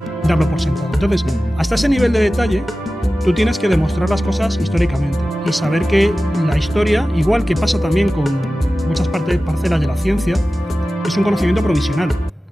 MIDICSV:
0, 0, Header, 1, 5, 480
1, 0, Start_track
1, 0, Tempo, 697674
1, 1364, Time_signature, 4, 2, 24, 8
1, 8463, End_track
2, 0, Start_track
2, 0, Title_t, "Analog synth pad"
2, 0, Program_c, 0, 89
2, 0, Note_on_c, 0, 53, 89
2, 0, Note_on_c, 0, 64, 77
2, 0, Note_on_c, 0, 72, 75
2, 0, Note_on_c, 0, 74, 87
2, 1335, Note_off_c, 0, 74, 0
2, 1345, Note_off_c, 0, 64, 0
2, 1346, Note_off_c, 0, 72, 0
2, 1347, Note_off_c, 0, 53, 0
2, 1360, Note_on_c, 0, 65, 74
2, 1362, Note_on_c, 0, 55, 86
2, 1362, Note_on_c, 0, 74, 94
2, 1363, Note_on_c, 0, 71, 77
2, 3263, Note_off_c, 0, 65, 0
2, 3264, Note_off_c, 0, 55, 0
2, 3264, Note_off_c, 0, 71, 0
2, 3264, Note_off_c, 0, 74, 0
2, 3281, Note_on_c, 0, 53, 91
2, 3282, Note_on_c, 0, 64, 76
2, 3282, Note_on_c, 0, 74, 93
2, 3284, Note_on_c, 0, 72, 79
2, 5183, Note_off_c, 0, 53, 0
2, 5184, Note_off_c, 0, 64, 0
2, 5184, Note_off_c, 0, 74, 0
2, 5185, Note_off_c, 0, 72, 0
2, 5205, Note_on_c, 0, 52, 80
2, 5208, Note_on_c, 0, 60, 79
2, 5208, Note_on_c, 0, 71, 83
2, 5208, Note_on_c, 0, 74, 92
2, 7106, Note_off_c, 0, 52, 0
2, 7107, Note_off_c, 0, 60, 0
2, 7107, Note_off_c, 0, 71, 0
2, 7124, Note_on_c, 0, 53, 84
2, 7124, Note_on_c, 0, 72, 81
2, 7125, Note_on_c, 0, 64, 76
2, 8463, Note_off_c, 0, 53, 0
2, 8463, Note_off_c, 0, 64, 0
2, 8463, Note_off_c, 0, 72, 0
2, 8463, Note_off_c, 0, 74, 0
2, 8463, End_track
3, 0, Start_track
3, 0, Title_t, "Nylon-string guitar"
3, 0, Program_c, 1, 24
3, 0, Note_on_c, 1, 53, 92
3, 0, Note_on_c, 1, 62, 79
3, 0, Note_on_c, 1, 64, 83
3, 0, Note_on_c, 1, 72, 98
3, 133, Note_off_c, 1, 53, 0
3, 137, Note_off_c, 1, 62, 0
3, 140, Note_off_c, 1, 64, 0
3, 143, Note_off_c, 1, 72, 0
3, 153, Note_on_c, 1, 53, 92
3, 162, Note_on_c, 1, 62, 83
3, 168, Note_on_c, 1, 64, 86
3, 177, Note_on_c, 1, 76, 105
3, 1331, Note_off_c, 1, 53, 0
3, 1335, Note_off_c, 1, 62, 0
3, 1338, Note_off_c, 1, 64, 0
3, 1343, Note_off_c, 1, 76, 0
3, 1351, Note_on_c, 1, 55, 72
3, 1356, Note_on_c, 1, 62, 66
3, 1364, Note_on_c, 1, 65, 67
3, 1371, Note_on_c, 1, 71, 81
3, 2049, Note_off_c, 1, 55, 0
3, 2052, Note_off_c, 1, 62, 0
3, 2056, Note_off_c, 1, 65, 0
3, 2059, Note_off_c, 1, 71, 0
3, 2076, Note_on_c, 1, 55, 69
3, 2079, Note_on_c, 1, 62, 70
3, 2085, Note_on_c, 1, 65, 63
3, 2089, Note_on_c, 1, 71, 78
3, 2537, Note_off_c, 1, 55, 0
3, 2539, Note_off_c, 1, 62, 0
3, 2540, Note_off_c, 1, 65, 0
3, 2543, Note_off_c, 1, 71, 0
3, 2553, Note_on_c, 1, 55, 80
3, 2560, Note_on_c, 1, 62, 75
3, 2562, Note_on_c, 1, 65, 77
3, 2567, Note_on_c, 1, 71, 88
3, 2892, Note_off_c, 1, 55, 0
3, 2895, Note_off_c, 1, 62, 0
3, 2897, Note_off_c, 1, 65, 0
3, 2898, Note_off_c, 1, 71, 0
3, 2921, Note_on_c, 1, 55, 70
3, 2924, Note_on_c, 1, 62, 68
3, 2926, Note_on_c, 1, 65, 67
3, 2930, Note_on_c, 1, 71, 76
3, 3013, Note_off_c, 1, 55, 0
3, 3014, Note_off_c, 1, 62, 0
3, 3016, Note_off_c, 1, 65, 0
3, 3018, Note_off_c, 1, 71, 0
3, 3035, Note_on_c, 1, 55, 74
3, 3040, Note_on_c, 1, 62, 68
3, 3044, Note_on_c, 1, 65, 67
3, 3047, Note_on_c, 1, 74, 80
3, 3252, Note_off_c, 1, 55, 0
3, 3254, Note_off_c, 1, 62, 0
3, 3256, Note_off_c, 1, 65, 0
3, 3257, Note_off_c, 1, 74, 0
3, 3271, Note_on_c, 1, 53, 84
3, 3277, Note_on_c, 1, 62, 77
3, 3286, Note_on_c, 1, 64, 80
3, 3294, Note_on_c, 1, 72, 98
3, 3969, Note_off_c, 1, 53, 0
3, 3972, Note_off_c, 1, 62, 0
3, 3977, Note_off_c, 1, 64, 0
3, 3981, Note_off_c, 1, 72, 0
3, 3989, Note_on_c, 1, 53, 94
3, 3995, Note_on_c, 1, 62, 84
3, 4001, Note_on_c, 1, 64, 87
3, 4012, Note_on_c, 1, 76, 97
3, 5168, Note_off_c, 1, 53, 0
3, 5171, Note_off_c, 1, 62, 0
3, 5175, Note_off_c, 1, 64, 0
3, 5180, Note_off_c, 1, 76, 0
3, 5188, Note_on_c, 1, 52, 67
3, 5194, Note_on_c, 1, 60, 66
3, 5202, Note_on_c, 1, 62, 68
3, 5210, Note_on_c, 1, 71, 80
3, 5888, Note_off_c, 1, 52, 0
3, 5891, Note_off_c, 1, 60, 0
3, 5895, Note_off_c, 1, 62, 0
3, 5899, Note_off_c, 1, 71, 0
3, 5913, Note_on_c, 1, 52, 80
3, 5920, Note_on_c, 1, 60, 65
3, 5930, Note_on_c, 1, 62, 68
3, 5934, Note_on_c, 1, 71, 84
3, 7091, Note_off_c, 1, 52, 0
3, 7094, Note_off_c, 1, 60, 0
3, 7099, Note_off_c, 1, 62, 0
3, 7101, Note_off_c, 1, 71, 0
3, 7113, Note_on_c, 1, 53, 94
3, 7119, Note_on_c, 1, 62, 77
3, 7126, Note_on_c, 1, 64, 78
3, 7133, Note_on_c, 1, 72, 102
3, 7810, Note_off_c, 1, 53, 0
3, 7813, Note_off_c, 1, 62, 0
3, 7817, Note_off_c, 1, 64, 0
3, 7821, Note_off_c, 1, 72, 0
3, 7834, Note_on_c, 1, 53, 91
3, 7842, Note_on_c, 1, 62, 85
3, 7846, Note_on_c, 1, 64, 81
3, 7856, Note_on_c, 1, 76, 105
3, 8463, Note_off_c, 1, 53, 0
3, 8463, Note_off_c, 1, 62, 0
3, 8463, Note_off_c, 1, 64, 0
3, 8463, Note_off_c, 1, 76, 0
3, 8463, End_track
4, 0, Start_track
4, 0, Title_t, "Analog synth bass"
4, 0, Program_c, 2, 38
4, 162, Note_on_c, 2, 38, 100
4, 350, Note_off_c, 2, 38, 0
4, 401, Note_on_c, 2, 38, 80
4, 498, Note_off_c, 2, 38, 0
4, 642, Note_on_c, 2, 38, 92
4, 1119, Note_on_c, 2, 33, 84
4, 1129, Note_off_c, 2, 38, 0
4, 1309, Note_off_c, 2, 33, 0
4, 1360, Note_on_c, 2, 38, 96
4, 1549, Note_off_c, 2, 38, 0
4, 1599, Note_on_c, 2, 38, 93
4, 1697, Note_off_c, 2, 38, 0
4, 2081, Note_on_c, 2, 38, 101
4, 2270, Note_off_c, 2, 38, 0
4, 2319, Note_on_c, 2, 38, 90
4, 2417, Note_off_c, 2, 38, 0
4, 2562, Note_on_c, 2, 38, 92
4, 3166, Note_on_c, 2, 43, 99
4, 3176, Note_off_c, 2, 38, 0
4, 3257, Note_off_c, 2, 43, 0
4, 3282, Note_on_c, 2, 38, 90
4, 3471, Note_off_c, 2, 38, 0
4, 3522, Note_on_c, 2, 38, 92
4, 3618, Note_off_c, 2, 38, 0
4, 4003, Note_on_c, 2, 38, 97
4, 4191, Note_off_c, 2, 38, 0
4, 4243, Note_on_c, 2, 38, 86
4, 4339, Note_off_c, 2, 38, 0
4, 4483, Note_on_c, 2, 38, 95
4, 4964, Note_on_c, 2, 33, 81
4, 4974, Note_off_c, 2, 38, 0
4, 5152, Note_off_c, 2, 33, 0
4, 5204, Note_on_c, 2, 38, 97
4, 5391, Note_off_c, 2, 38, 0
4, 5443, Note_on_c, 2, 38, 90
4, 5539, Note_off_c, 2, 38, 0
4, 5922, Note_on_c, 2, 38, 101
4, 6111, Note_off_c, 2, 38, 0
4, 6160, Note_on_c, 2, 38, 92
4, 6258, Note_off_c, 2, 38, 0
4, 6403, Note_on_c, 2, 38, 94
4, 6883, Note_on_c, 2, 33, 89
4, 6894, Note_off_c, 2, 38, 0
4, 7071, Note_off_c, 2, 33, 0
4, 7123, Note_on_c, 2, 38, 97
4, 7311, Note_off_c, 2, 38, 0
4, 7363, Note_on_c, 2, 38, 89
4, 7459, Note_off_c, 2, 38, 0
4, 7845, Note_on_c, 2, 38, 106
4, 8032, Note_off_c, 2, 38, 0
4, 8084, Note_on_c, 2, 38, 87
4, 8179, Note_off_c, 2, 38, 0
4, 8323, Note_on_c, 2, 38, 96
4, 8463, Note_off_c, 2, 38, 0
4, 8463, End_track
5, 0, Start_track
5, 0, Title_t, "Drums"
5, 43, Note_on_c, 9, 63, 82
5, 112, Note_off_c, 9, 63, 0
5, 166, Note_on_c, 9, 69, 74
5, 234, Note_off_c, 9, 69, 0
5, 284, Note_on_c, 9, 60, 72
5, 285, Note_on_c, 9, 46, 38
5, 289, Note_on_c, 9, 69, 44
5, 353, Note_off_c, 9, 60, 0
5, 354, Note_off_c, 9, 46, 0
5, 357, Note_off_c, 9, 69, 0
5, 404, Note_on_c, 9, 46, 67
5, 407, Note_on_c, 9, 69, 34
5, 472, Note_off_c, 9, 46, 0
5, 476, Note_off_c, 9, 69, 0
5, 520, Note_on_c, 9, 60, 54
5, 528, Note_on_c, 9, 46, 42
5, 589, Note_off_c, 9, 60, 0
5, 596, Note_off_c, 9, 46, 0
5, 635, Note_on_c, 9, 63, 66
5, 642, Note_on_c, 9, 36, 96
5, 642, Note_on_c, 9, 64, 70
5, 643, Note_on_c, 9, 37, 75
5, 647, Note_on_c, 9, 69, 78
5, 704, Note_off_c, 9, 63, 0
5, 711, Note_off_c, 9, 36, 0
5, 711, Note_off_c, 9, 64, 0
5, 712, Note_off_c, 9, 37, 0
5, 716, Note_off_c, 9, 69, 0
5, 772, Note_on_c, 9, 69, 47
5, 841, Note_off_c, 9, 69, 0
5, 880, Note_on_c, 9, 60, 75
5, 885, Note_on_c, 9, 46, 64
5, 889, Note_on_c, 9, 69, 34
5, 949, Note_off_c, 9, 60, 0
5, 954, Note_off_c, 9, 46, 0
5, 958, Note_off_c, 9, 69, 0
5, 1122, Note_on_c, 9, 60, 46
5, 1130, Note_on_c, 9, 69, 78
5, 1191, Note_off_c, 9, 60, 0
5, 1199, Note_off_c, 9, 69, 0
5, 1237, Note_on_c, 9, 63, 97
5, 1252, Note_on_c, 9, 69, 46
5, 1306, Note_off_c, 9, 63, 0
5, 1321, Note_off_c, 9, 69, 0
5, 1367, Note_on_c, 9, 46, 65
5, 1371, Note_on_c, 9, 69, 32
5, 1436, Note_off_c, 9, 46, 0
5, 1439, Note_off_c, 9, 69, 0
5, 1488, Note_on_c, 9, 60, 64
5, 1489, Note_on_c, 9, 46, 29
5, 1556, Note_off_c, 9, 60, 0
5, 1558, Note_off_c, 9, 46, 0
5, 1607, Note_on_c, 9, 69, 84
5, 1675, Note_off_c, 9, 69, 0
5, 1724, Note_on_c, 9, 36, 61
5, 1729, Note_on_c, 9, 60, 46
5, 1730, Note_on_c, 9, 69, 43
5, 1792, Note_off_c, 9, 36, 0
5, 1797, Note_off_c, 9, 60, 0
5, 1799, Note_off_c, 9, 69, 0
5, 1846, Note_on_c, 9, 37, 75
5, 1846, Note_on_c, 9, 46, 58
5, 1849, Note_on_c, 9, 69, 33
5, 1914, Note_off_c, 9, 37, 0
5, 1914, Note_off_c, 9, 46, 0
5, 1918, Note_off_c, 9, 69, 0
5, 1967, Note_on_c, 9, 63, 89
5, 1969, Note_on_c, 9, 46, 28
5, 2035, Note_off_c, 9, 63, 0
5, 2037, Note_off_c, 9, 46, 0
5, 2081, Note_on_c, 9, 36, 97
5, 2087, Note_on_c, 9, 60, 61
5, 2088, Note_on_c, 9, 69, 75
5, 2150, Note_off_c, 9, 36, 0
5, 2156, Note_off_c, 9, 60, 0
5, 2157, Note_off_c, 9, 69, 0
5, 2207, Note_on_c, 9, 46, 41
5, 2211, Note_on_c, 9, 69, 43
5, 2276, Note_off_c, 9, 46, 0
5, 2280, Note_off_c, 9, 69, 0
5, 2322, Note_on_c, 9, 60, 50
5, 2324, Note_on_c, 9, 46, 60
5, 2327, Note_on_c, 9, 69, 34
5, 2390, Note_off_c, 9, 60, 0
5, 2393, Note_off_c, 9, 46, 0
5, 2396, Note_off_c, 9, 69, 0
5, 2444, Note_on_c, 9, 46, 41
5, 2513, Note_off_c, 9, 46, 0
5, 2559, Note_on_c, 9, 64, 68
5, 2561, Note_on_c, 9, 36, 99
5, 2562, Note_on_c, 9, 37, 77
5, 2565, Note_on_c, 9, 63, 56
5, 2566, Note_on_c, 9, 69, 80
5, 2628, Note_off_c, 9, 64, 0
5, 2630, Note_off_c, 9, 36, 0
5, 2631, Note_off_c, 9, 37, 0
5, 2634, Note_off_c, 9, 63, 0
5, 2635, Note_off_c, 9, 69, 0
5, 2685, Note_on_c, 9, 60, 68
5, 2688, Note_on_c, 9, 69, 45
5, 2754, Note_off_c, 9, 60, 0
5, 2757, Note_off_c, 9, 69, 0
5, 2802, Note_on_c, 9, 46, 60
5, 2806, Note_on_c, 9, 69, 35
5, 2871, Note_off_c, 9, 46, 0
5, 2875, Note_off_c, 9, 69, 0
5, 2924, Note_on_c, 9, 60, 51
5, 2993, Note_off_c, 9, 60, 0
5, 3045, Note_on_c, 9, 69, 78
5, 3113, Note_off_c, 9, 69, 0
5, 3163, Note_on_c, 9, 63, 91
5, 3165, Note_on_c, 9, 46, 26
5, 3168, Note_on_c, 9, 69, 42
5, 3232, Note_off_c, 9, 63, 0
5, 3233, Note_off_c, 9, 46, 0
5, 3237, Note_off_c, 9, 69, 0
5, 3282, Note_on_c, 9, 36, 117
5, 3284, Note_on_c, 9, 46, 64
5, 3288, Note_on_c, 9, 69, 31
5, 3351, Note_off_c, 9, 36, 0
5, 3353, Note_off_c, 9, 46, 0
5, 3357, Note_off_c, 9, 69, 0
5, 3402, Note_on_c, 9, 60, 42
5, 3409, Note_on_c, 9, 46, 31
5, 3471, Note_off_c, 9, 60, 0
5, 3477, Note_off_c, 9, 46, 0
5, 3528, Note_on_c, 9, 69, 80
5, 3597, Note_off_c, 9, 69, 0
5, 3652, Note_on_c, 9, 69, 41
5, 3721, Note_off_c, 9, 69, 0
5, 3758, Note_on_c, 9, 60, 70
5, 3768, Note_on_c, 9, 37, 73
5, 3768, Note_on_c, 9, 46, 59
5, 3772, Note_on_c, 9, 69, 33
5, 3826, Note_off_c, 9, 60, 0
5, 3837, Note_off_c, 9, 37, 0
5, 3837, Note_off_c, 9, 46, 0
5, 3840, Note_off_c, 9, 69, 0
5, 3882, Note_on_c, 9, 63, 85
5, 3951, Note_off_c, 9, 63, 0
5, 4001, Note_on_c, 9, 60, 45
5, 4011, Note_on_c, 9, 69, 73
5, 4070, Note_off_c, 9, 60, 0
5, 4079, Note_off_c, 9, 69, 0
5, 4132, Note_on_c, 9, 46, 40
5, 4136, Note_on_c, 9, 69, 41
5, 4201, Note_off_c, 9, 46, 0
5, 4205, Note_off_c, 9, 69, 0
5, 4249, Note_on_c, 9, 46, 62
5, 4253, Note_on_c, 9, 69, 31
5, 4318, Note_off_c, 9, 46, 0
5, 4322, Note_off_c, 9, 69, 0
5, 4365, Note_on_c, 9, 60, 82
5, 4370, Note_on_c, 9, 46, 42
5, 4434, Note_off_c, 9, 60, 0
5, 4438, Note_off_c, 9, 46, 0
5, 4478, Note_on_c, 9, 64, 65
5, 4479, Note_on_c, 9, 63, 66
5, 4483, Note_on_c, 9, 36, 96
5, 4486, Note_on_c, 9, 37, 74
5, 4489, Note_on_c, 9, 69, 76
5, 4546, Note_off_c, 9, 64, 0
5, 4548, Note_off_c, 9, 63, 0
5, 4552, Note_off_c, 9, 36, 0
5, 4555, Note_off_c, 9, 37, 0
5, 4558, Note_off_c, 9, 69, 0
5, 4605, Note_on_c, 9, 60, 43
5, 4612, Note_on_c, 9, 69, 44
5, 4674, Note_off_c, 9, 60, 0
5, 4681, Note_off_c, 9, 69, 0
5, 4726, Note_on_c, 9, 46, 63
5, 4730, Note_on_c, 9, 69, 34
5, 4795, Note_off_c, 9, 46, 0
5, 4799, Note_off_c, 9, 69, 0
5, 4958, Note_on_c, 9, 60, 70
5, 4970, Note_on_c, 9, 69, 77
5, 5027, Note_off_c, 9, 60, 0
5, 5039, Note_off_c, 9, 69, 0
5, 5086, Note_on_c, 9, 63, 90
5, 5091, Note_on_c, 9, 69, 42
5, 5155, Note_off_c, 9, 63, 0
5, 5160, Note_off_c, 9, 69, 0
5, 5202, Note_on_c, 9, 46, 64
5, 5203, Note_on_c, 9, 60, 48
5, 5206, Note_on_c, 9, 69, 30
5, 5271, Note_off_c, 9, 46, 0
5, 5272, Note_off_c, 9, 60, 0
5, 5275, Note_off_c, 9, 69, 0
5, 5326, Note_on_c, 9, 46, 30
5, 5395, Note_off_c, 9, 46, 0
5, 5446, Note_on_c, 9, 69, 78
5, 5515, Note_off_c, 9, 69, 0
5, 5560, Note_on_c, 9, 60, 82
5, 5565, Note_on_c, 9, 36, 56
5, 5569, Note_on_c, 9, 69, 42
5, 5629, Note_off_c, 9, 60, 0
5, 5634, Note_off_c, 9, 36, 0
5, 5637, Note_off_c, 9, 69, 0
5, 5682, Note_on_c, 9, 37, 70
5, 5682, Note_on_c, 9, 46, 63
5, 5686, Note_on_c, 9, 69, 32
5, 5751, Note_off_c, 9, 37, 0
5, 5751, Note_off_c, 9, 46, 0
5, 5755, Note_off_c, 9, 69, 0
5, 5803, Note_on_c, 9, 63, 86
5, 5805, Note_on_c, 9, 60, 48
5, 5872, Note_off_c, 9, 63, 0
5, 5874, Note_off_c, 9, 60, 0
5, 5923, Note_on_c, 9, 36, 98
5, 5927, Note_on_c, 9, 69, 73
5, 5991, Note_off_c, 9, 36, 0
5, 5996, Note_off_c, 9, 69, 0
5, 6047, Note_on_c, 9, 46, 41
5, 6050, Note_on_c, 9, 69, 40
5, 6115, Note_off_c, 9, 46, 0
5, 6119, Note_off_c, 9, 69, 0
5, 6156, Note_on_c, 9, 60, 66
5, 6164, Note_on_c, 9, 46, 67
5, 6168, Note_on_c, 9, 69, 32
5, 6224, Note_off_c, 9, 60, 0
5, 6233, Note_off_c, 9, 46, 0
5, 6237, Note_off_c, 9, 69, 0
5, 6287, Note_on_c, 9, 46, 42
5, 6356, Note_off_c, 9, 46, 0
5, 6392, Note_on_c, 9, 64, 69
5, 6394, Note_on_c, 9, 63, 60
5, 6402, Note_on_c, 9, 36, 91
5, 6402, Note_on_c, 9, 37, 74
5, 6403, Note_on_c, 9, 60, 47
5, 6406, Note_on_c, 9, 69, 71
5, 6460, Note_off_c, 9, 64, 0
5, 6462, Note_off_c, 9, 63, 0
5, 6471, Note_off_c, 9, 36, 0
5, 6471, Note_off_c, 9, 37, 0
5, 6472, Note_off_c, 9, 60, 0
5, 6474, Note_off_c, 9, 69, 0
5, 6529, Note_on_c, 9, 69, 43
5, 6597, Note_off_c, 9, 69, 0
5, 6641, Note_on_c, 9, 46, 70
5, 6645, Note_on_c, 9, 69, 32
5, 6710, Note_off_c, 9, 46, 0
5, 6713, Note_off_c, 9, 69, 0
5, 6770, Note_on_c, 9, 60, 69
5, 6839, Note_off_c, 9, 60, 0
5, 6886, Note_on_c, 9, 69, 76
5, 6955, Note_off_c, 9, 69, 0
5, 7002, Note_on_c, 9, 63, 87
5, 7003, Note_on_c, 9, 60, 53
5, 7009, Note_on_c, 9, 69, 37
5, 7071, Note_off_c, 9, 60, 0
5, 7071, Note_off_c, 9, 63, 0
5, 7077, Note_off_c, 9, 69, 0
5, 7121, Note_on_c, 9, 46, 67
5, 7123, Note_on_c, 9, 36, 112
5, 7125, Note_on_c, 9, 69, 32
5, 7190, Note_off_c, 9, 46, 0
5, 7192, Note_off_c, 9, 36, 0
5, 7194, Note_off_c, 9, 69, 0
5, 7246, Note_on_c, 9, 46, 32
5, 7314, Note_off_c, 9, 46, 0
5, 7361, Note_on_c, 9, 60, 69
5, 7364, Note_on_c, 9, 69, 76
5, 7430, Note_off_c, 9, 60, 0
5, 7433, Note_off_c, 9, 69, 0
5, 7489, Note_on_c, 9, 69, 40
5, 7558, Note_off_c, 9, 69, 0
5, 7602, Note_on_c, 9, 37, 77
5, 7602, Note_on_c, 9, 46, 69
5, 7605, Note_on_c, 9, 69, 32
5, 7608, Note_on_c, 9, 60, 45
5, 7671, Note_off_c, 9, 37, 0
5, 7671, Note_off_c, 9, 46, 0
5, 7674, Note_off_c, 9, 69, 0
5, 7677, Note_off_c, 9, 60, 0
5, 7727, Note_on_c, 9, 63, 80
5, 7796, Note_off_c, 9, 63, 0
5, 7845, Note_on_c, 9, 69, 72
5, 7914, Note_off_c, 9, 69, 0
5, 7961, Note_on_c, 9, 60, 79
5, 7966, Note_on_c, 9, 46, 43
5, 7969, Note_on_c, 9, 69, 40
5, 8030, Note_off_c, 9, 60, 0
5, 8035, Note_off_c, 9, 46, 0
5, 8038, Note_off_c, 9, 69, 0
5, 8085, Note_on_c, 9, 46, 67
5, 8089, Note_on_c, 9, 69, 30
5, 8154, Note_off_c, 9, 46, 0
5, 8158, Note_off_c, 9, 69, 0
5, 8206, Note_on_c, 9, 46, 43
5, 8210, Note_on_c, 9, 60, 58
5, 8274, Note_off_c, 9, 46, 0
5, 8279, Note_off_c, 9, 60, 0
5, 8320, Note_on_c, 9, 63, 50
5, 8322, Note_on_c, 9, 64, 73
5, 8325, Note_on_c, 9, 36, 98
5, 8326, Note_on_c, 9, 37, 76
5, 8330, Note_on_c, 9, 69, 74
5, 8389, Note_off_c, 9, 63, 0
5, 8391, Note_off_c, 9, 64, 0
5, 8394, Note_off_c, 9, 36, 0
5, 8395, Note_off_c, 9, 37, 0
5, 8399, Note_off_c, 9, 69, 0
5, 8463, End_track
0, 0, End_of_file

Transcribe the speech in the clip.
darlo por sentado. Entonces, hasta ese nivel de detalle, tú tienes que demostrar las cosas históricamente y saber que la historia, igual que pasa también con muchas partes, parcelas de la ciencia, es un conocimiento provisional.